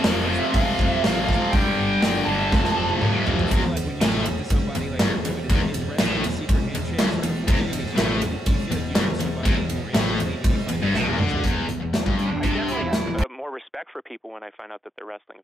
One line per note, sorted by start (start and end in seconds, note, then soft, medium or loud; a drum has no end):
0.04 0.37 F1 medium
0.04 0.28 F2 medium
0.04 0.29 C3 medium
0.04 0.29 F3 loud
0.04 snare loud
0.04 open hi-hat medium
0.29 0.52 F2 medium
0.29 0.53 C3 medium
0.29 0.53 F3 medium
0.39 0.44 E5 medium
0.53 0.71 C2 medium
0.53 1.03 F2 medium
0.53 1.04 C3 loud
0.53 1.04 F3 loud
0.53 0.91 F5 medium
0.53 kick loud
0.53 open hi-hat medium
0.79 0.96 F1 medium
0.79 kick medium
0.91 1.02 E5 medium
1.03 1.37 A1 loud
1.03 1.28 F2 medium
1.03 1.29 C3 medium
1.03 1.29 F3 medium
1.03 1.55 F5 medium
1.03 snare loud
1.03 open hi-hat medium
1.29 1.52 F2 medium
1.29 1.53 C3 loud
1.29 1.53 F3 loud
1.29 kick medium
1.52 1.70 G1 medium
1.52 2.01 G2 medium
1.52 2.02 D3 loud
1.52 2.03 G3 loud
1.52 2.01 G5 loud
1.52 kick loud
1.52 open hi-hat medium
1.78 1.94 G1 medium
2.02 2.19 G1 medium
2.02 2.26 G2 medium
2.02 2.26 D3 medium
2.02 2.27 G3 medium
2.02 2.26 G5 loud
2.02 snare loud
2.02 open hi-hat medium
2.25 2.53 G1 medium
2.25 2.51 G2 medium
2.25 2.51 D3 medium
2.25 2.51 G3 loud
2.25 3.22 A5 medium
2.51 2.69 F1 medium
2.51 3.00 F2 medium
2.51 3.00 C3 loud
2.51 3.01 F3 loud
2.51 kick loud
2.51 snare medium
2.65 snare medium
2.75 2.92 F1 medium
2.89 high tom medium
3.01 3.18 D2 medium
3.01 3.23 F2 medium
3.01 3.24 C3 medium
3.01 3.24 F3 medium
3.01 mid tom medium
3.24 3.42 F1 medium
3.24 3.49 F2 medium
3.24 3.49 C3 medium
3.24 3.49 F3 medium
3.24 floor tom loud
3.39 floor tom medium
3.51 3.62 E1 medium
3.51 3.63 E2 loud
3.51 kick loud
3.51 ride loud
3.62 3.86 E1 medium
3.62 3.84 E2 medium
3.77 ride medium
4.00 4.24 A1 loud
4.00 4.25 A2 loud
4.00 snare loud
4.00 ride loud
4.25 4.38 E1 medium
4.25 4.38 E2 medium
4.25 ride medium
4.50 kick loud
4.50 ride medium
4.75 4.98 E1 medium
4.75 4.95 E2 medium
4.75 ride medium
4.99 5.12 G1 loud
4.99 5.11 G2 medium
4.99 snare loud
4.99 ride medium
5.13 5.24 E1 medium
5.13 5.24 E2 medium
5.25 5.48 E1 medium
5.25 5.45 E2 medium
5.25 ride medium
5.50 5.61 E1 loud
5.50 5.61 E2 loud
5.50 kick loud
5.50 ride medium
5.63 5.86 E1 medium
5.63 5.82 E2 medium
5.74 ride medium
5.98 6.23 A1 medium
5.98 6.24 A2 loud
5.98 snare loud
5.98 ride medium
6.24 6.35 E1 medium
6.24 6.37 E2 medium
6.24 ride medium
6.49 kick loud
6.49 ride loud
6.74 6.97 E1 medium
6.74 6.94 E2 medium
6.74 ride medium
6.99 7.10 G1 loud
6.99 7.10 G2 medium
6.99 snare loud
6.99 ride loud
7.11 7.22 E1 medium
7.11 7.23 E2 medium
7.23 7.46 E1 medium
7.23 7.43 E2 medium
7.23 ride medium
7.47 7.59 E1 medium
7.47 7.59 E2 loud
7.47 kick loud
7.47 ride loud
7.61 7.84 E1 medium
7.61 7.80 E2 medium
7.73 ride medium
7.86 snare soft
7.97 8.20 A1 medium
7.97 8.21 A2 loud
7.97 snare loud
7.97 ride loud
8.21 8.33 E1 medium
8.21 8.34 E2 medium
8.21 ride medium
8.46 kick medium
8.46 ride loud
8.71 8.94 E1 medium
8.71 8.91 E2 medium
8.71 ride medium
8.95 9.08 G1 loud
8.95 9.08 G2 loud
8.95 snare loud
8.95 ride loud
9.08 9.20 E1 medium
9.08 9.19 E2 medium
9.20 9.43 E1 medium
9.20 9.40 E2 medium
9.20 ride medium
9.45 9.57 E1 medium
9.45 9.57 E2 loud
9.45 kick loud
9.45 ride medium
9.58 9.81 E1 medium
9.58 9.78 E2 medium
9.69 ride medium
9.94 10.18 A1 medium
9.94 10.18 A2 loud
9.94 snare loud
9.94 ride loud
10.20 10.31 E1 medium
10.20 10.32 E2 medium
10.20 ride medium
10.44 kick loud
10.44 ride loud
10.69 10.81 E1 medium
10.69 10.81 E2 medium
10.69 ride medium
10.82 10.94 G1 medium
10.82 10.94 G2 loud
10.94 11.06 B1 loud
10.94 11.06 B2 medium
10.94 snare medium
11.07 11.18 E1 medium
11.07 11.19 E2 medium
11.07 high tom medium
11.19 11.42 D2 loud
11.19 11.43 D3 loud
11.19 mid tom medium
11.31 floor tom medium
11.44 11.67 E1 medium
11.44 11.68 E2 medium
11.44 kick medium
11.44 closed hi-hat medium
11.69 11.80 E1 medium
11.69 11.81 E2 medium
11.69 closed hi-hat medium
11.80 11.92 E1 medium
11.80 11.93 E2 medium
11.94 12.05 E1 medium
11.94 12.05 E2 medium
11.94 snare medium
11.94 closed hi-hat medium
12.05 12.29 G1 medium
12.05 12.30 G2 medium
12.05 kick medium
12.19 12.66 D4 medium
12.19 closed hi-hat soft
12.31 12.43 E1 medium
12.31 12.44 E2 medium
12.43 12.78 C2 medium
12.43 12.80 C3 medium
12.43 kick medium
12.43 closed hi-hat medium
12.68 13.20 E4 medium
12.68 closed hi-hat soft
12.80 13.04 E1 medium
12.80 13.01 E2 medium
12.93 snare loud
12.93 closed hi-hat medium
13.07 13.18 E1 medium
13.07 13.19 E2 medium
13.18 13.24 D2 medium
13.18 13.24 D3 medium
13.18 kick loud
13.18 closed hi-hat medium